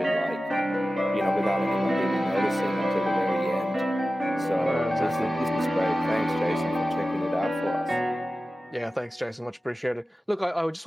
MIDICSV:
0, 0, Header, 1, 7, 480
1, 0, Start_track
1, 0, Tempo, 461538
1, 527, Time_signature, 4, 2, 24, 8
1, 11252, End_track
2, 0, Start_track
2, 0, Title_t, "Flute"
2, 0, Program_c, 0, 73
2, 53, Note_on_c, 0, 75, 90
2, 142, Note_off_c, 0, 75, 0
2, 527, Note_on_c, 0, 79, 92
2, 617, Note_off_c, 0, 79, 0
2, 1012, Note_on_c, 0, 76, 76
2, 1101, Note_off_c, 0, 76, 0
2, 1488, Note_on_c, 0, 86, 71
2, 1578, Note_off_c, 0, 86, 0
2, 1974, Note_on_c, 0, 76, 80
2, 2063, Note_off_c, 0, 76, 0
2, 2453, Note_on_c, 0, 79, 94
2, 2542, Note_off_c, 0, 79, 0
2, 2930, Note_on_c, 0, 76, 66
2, 3019, Note_off_c, 0, 76, 0
2, 3410, Note_on_c, 0, 86, 64
2, 3500, Note_off_c, 0, 86, 0
2, 3889, Note_on_c, 0, 76, 79
2, 3979, Note_off_c, 0, 76, 0
2, 4368, Note_on_c, 0, 79, 84
2, 4457, Note_off_c, 0, 79, 0
2, 4853, Note_on_c, 0, 76, 56
2, 4942, Note_off_c, 0, 76, 0
2, 5331, Note_on_c, 0, 86, 56
2, 5420, Note_off_c, 0, 86, 0
2, 6288, Note_on_c, 0, 79, 70
2, 6378, Note_off_c, 0, 79, 0
2, 6771, Note_on_c, 0, 76, 52
2, 6860, Note_off_c, 0, 76, 0
2, 7248, Note_on_c, 0, 86, 53
2, 7338, Note_off_c, 0, 86, 0
2, 8210, Note_on_c, 0, 82, 62
2, 8432, Note_off_c, 0, 82, 0
2, 11252, End_track
3, 0, Start_track
3, 0, Title_t, "Harp"
3, 0, Program_c, 1, 46
3, 0, Note_on_c, 1, 75, 73
3, 0, Note_on_c, 1, 77, 72
3, 0, Note_on_c, 1, 82, 94
3, 37, Note_on_c, 1, 73, 84
3, 272, Note_off_c, 1, 82, 0
3, 284, Note_on_c, 1, 82, 79
3, 526, Note_on_c, 1, 72, 94
3, 541, Note_off_c, 1, 73, 0
3, 542, Note_off_c, 1, 75, 0
3, 543, Note_off_c, 1, 77, 0
3, 545, Note_off_c, 1, 82, 0
3, 768, Note_on_c, 1, 71, 81
3, 1008, Note_on_c, 1, 74, 81
3, 1255, Note_on_c, 1, 79, 93
3, 1483, Note_off_c, 1, 72, 0
3, 1495, Note_on_c, 1, 72, 73
3, 1717, Note_off_c, 1, 74, 0
3, 1730, Note_on_c, 1, 74, 68
3, 1968, Note_off_c, 1, 71, 0
3, 1980, Note_on_c, 1, 71, 82
3, 2207, Note_off_c, 1, 79, 0
3, 2219, Note_on_c, 1, 79, 78
3, 2440, Note_off_c, 1, 72, 0
3, 2453, Note_on_c, 1, 72, 83
3, 2681, Note_off_c, 1, 71, 0
3, 2694, Note_on_c, 1, 71, 71
3, 2928, Note_off_c, 1, 74, 0
3, 2941, Note_on_c, 1, 74, 65
3, 3169, Note_off_c, 1, 79, 0
3, 3181, Note_on_c, 1, 79, 92
3, 3405, Note_off_c, 1, 72, 0
3, 3417, Note_on_c, 1, 72, 65
3, 3647, Note_off_c, 1, 74, 0
3, 3659, Note_on_c, 1, 74, 60
3, 3884, Note_off_c, 1, 71, 0
3, 3897, Note_on_c, 1, 71, 72
3, 4131, Note_off_c, 1, 79, 0
3, 4143, Note_on_c, 1, 79, 68
3, 4383, Note_on_c, 1, 73, 82
3, 4391, Note_off_c, 1, 72, 0
3, 4605, Note_off_c, 1, 71, 0
3, 4618, Note_on_c, 1, 71, 63
3, 4847, Note_off_c, 1, 74, 0
3, 4860, Note_on_c, 1, 74, 60
3, 5092, Note_off_c, 1, 79, 0
3, 5104, Note_on_c, 1, 79, 73
3, 5324, Note_off_c, 1, 73, 0
3, 5337, Note_on_c, 1, 73, 55
3, 5567, Note_off_c, 1, 74, 0
3, 5579, Note_on_c, 1, 74, 52
3, 5801, Note_off_c, 1, 71, 0
3, 5813, Note_on_c, 1, 71, 61
3, 6045, Note_off_c, 1, 79, 0
3, 6058, Note_on_c, 1, 79, 59
3, 6279, Note_off_c, 1, 73, 0
3, 6292, Note_on_c, 1, 73, 64
3, 6526, Note_off_c, 1, 71, 0
3, 6539, Note_on_c, 1, 71, 51
3, 6760, Note_off_c, 1, 74, 0
3, 6772, Note_on_c, 1, 74, 53
3, 7005, Note_off_c, 1, 79, 0
3, 7017, Note_on_c, 1, 79, 63
3, 7246, Note_off_c, 1, 73, 0
3, 7259, Note_on_c, 1, 73, 53
3, 7486, Note_off_c, 1, 74, 0
3, 7499, Note_on_c, 1, 74, 45
3, 7723, Note_off_c, 1, 71, 0
3, 7736, Note_on_c, 1, 71, 64
3, 7958, Note_off_c, 1, 79, 0
3, 7971, Note_on_c, 1, 79, 58
3, 8197, Note_off_c, 1, 73, 0
3, 8209, Note_on_c, 1, 73, 68
3, 8228, Note_off_c, 1, 79, 0
3, 8232, Note_off_c, 1, 74, 0
3, 8431, Note_off_c, 1, 73, 0
3, 10151, Note_off_c, 1, 71, 0
3, 11252, End_track
4, 0, Start_track
4, 0, Title_t, "Clarinet"
4, 0, Program_c, 2, 71
4, 0, Note_on_c, 2, 66, 77
4, 242, Note_off_c, 2, 66, 0
4, 536, Note_on_c, 2, 64, 74
4, 4090, Note_off_c, 2, 64, 0
4, 4375, Note_on_c, 2, 62, 65
4, 7930, Note_off_c, 2, 62, 0
4, 11252, End_track
5, 0, Start_track
5, 0, Title_t, "String section"
5, 0, Program_c, 3, 48
5, 0, Note_on_c, 3, 61, 81
5, 0, Note_on_c, 3, 66, 78
5, 244, Note_off_c, 3, 61, 0
5, 245, Note_off_c, 3, 66, 0
5, 521, Note_on_c, 3, 60, 80
5, 522, Note_on_c, 3, 64, 88
5, 4082, Note_off_c, 3, 60, 0
5, 4083, Note_off_c, 3, 64, 0
5, 4370, Note_on_c, 3, 62, 73
5, 4372, Note_on_c, 3, 67, 74
5, 7927, Note_off_c, 3, 62, 0
5, 7928, Note_off_c, 3, 67, 0
5, 11252, End_track
6, 0, Start_track
6, 0, Title_t, "Clean electric guitar"
6, 0, Program_c, 4, 27
6, 46, Note_on_c, 4, 61, 96
6, 359, Note_off_c, 4, 61, 0
6, 522, Note_on_c, 4, 62, 74
6, 837, Note_off_c, 4, 62, 0
6, 1003, Note_on_c, 4, 72, 70
6, 1318, Note_off_c, 4, 72, 0
6, 1487, Note_on_c, 4, 72, 65
6, 1799, Note_off_c, 4, 72, 0
6, 1967, Note_on_c, 4, 60, 89
6, 2279, Note_off_c, 4, 60, 0
6, 2446, Note_on_c, 4, 62, 76
6, 2759, Note_off_c, 4, 62, 0
6, 2929, Note_on_c, 4, 72, 68
6, 3240, Note_off_c, 4, 72, 0
6, 3406, Note_on_c, 4, 72, 68
6, 3719, Note_off_c, 4, 72, 0
6, 3891, Note_on_c, 4, 60, 79
6, 4200, Note_off_c, 4, 60, 0
6, 4368, Note_on_c, 4, 62, 67
6, 4679, Note_off_c, 4, 62, 0
6, 4850, Note_on_c, 4, 73, 64
6, 5160, Note_off_c, 4, 73, 0
6, 5807, Note_on_c, 4, 61, 69
6, 6119, Note_off_c, 4, 61, 0
6, 6286, Note_on_c, 4, 62, 52
6, 6598, Note_off_c, 4, 62, 0
6, 6763, Note_on_c, 4, 73, 49
6, 7078, Note_off_c, 4, 73, 0
6, 7724, Note_on_c, 4, 61, 69
6, 8038, Note_off_c, 4, 61, 0
6, 8203, Note_on_c, 4, 66, 63
6, 8428, Note_off_c, 4, 66, 0
6, 11252, End_track
7, 0, Start_track
7, 0, Title_t, "Cello"
7, 0, Program_c, 5, 42
7, 0, Note_on_c, 5, 39, 79
7, 389, Note_off_c, 5, 39, 0
7, 530, Note_on_c, 5, 36, 72
7, 4231, Note_off_c, 5, 36, 0
7, 4373, Note_on_c, 5, 40, 66
7, 8072, Note_off_c, 5, 40, 0
7, 8207, Note_on_c, 5, 47, 51
7, 8430, Note_off_c, 5, 47, 0
7, 11252, End_track
0, 0, End_of_file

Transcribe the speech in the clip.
in like you know without anyone really noticing until the very end. So know, exactly. this, is, this is great. Thanks, Jason, for checking it out for us. Yeah, thanks, Jason. Much appreciated. Look, I, I just